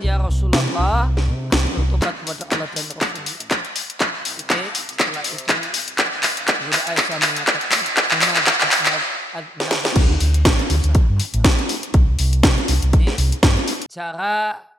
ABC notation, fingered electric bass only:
X:1
M:4/4
L:1/16
Q:"Swing 16ths" 1/4=121
K:C
V:1 name="Fingered electric bass" clef=bass
C,,2 C,,2 C, z C,, C,,3 C,2 C,, z C,,2 | D,,2 D,,2 A,,, z D,, D,, z G,, z A,,, z4 | C,,2 C,,2 C, z C,, C,,3 C,2 C,, z C,,2 | D,,2 D,,2 A,,, z D,, D,, z G,, z A,,, z4 |
C,,2 C,,2 C, z C,, C,, z8 | D,,2 D,,2 A,,, z D,, D,, z G,, z A,,, z4 | C,,2 C,,2 C, z C,, C,, z2 C,, z G,, z3 |]